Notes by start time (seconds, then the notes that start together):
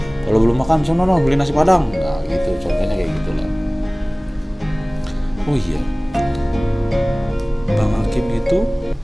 0.00 C#3 G#3 C#4 F4 A#4
0.74 G#3 C#4 F4 A#4
1.13 C#4 F4 A#4
1.17 A#4
1.51 C#3 G#3 C#4 F4 A#4
1.94 C#5
2.28 G#3 C#4 F4 A#4 C#5
2.67 C#4 F4 A#4 D#5
3.06 G#2 D#3 G#3 C4 D#4 G#4
3.83 G#3 C4 D#4 G#4
4.59 G#2 D#3 G#3 C4 D#4 G#4
5.37 G#3 C4 D#4 G#4
5.75 G#3 C4 D#4 G#4
6.14 C#2 C#3 G#3 A#3 C#4 F4 A#4 F5
6.53 G#1 C#3 G#3 C#4 F4 A#4
6.91 C#3 G#3 C#4 F4 A#4 C#5
7.29 C#4 F4 A#4
7.68 G#1 G#3 C#4 F4 A#4 C5
8.06 C#4 F4 A#4
8.46 C#5
8.82 C#4 F4 A#4